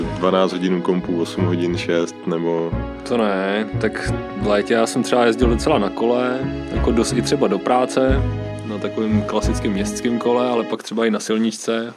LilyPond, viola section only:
\new Staff \with { instrumentName = "Viola section" } { \time 4/4 \key gis \minor \tempo 4 = 89 dis'8 r4 b8 dis'8 b8 r4 | cis'8 r4 ais8 cis'8 ais8 r4 | cis'8 r4 gis8 cis'8 gis8 r4 | b8 r4 gis8 b8 gis8 r4 | }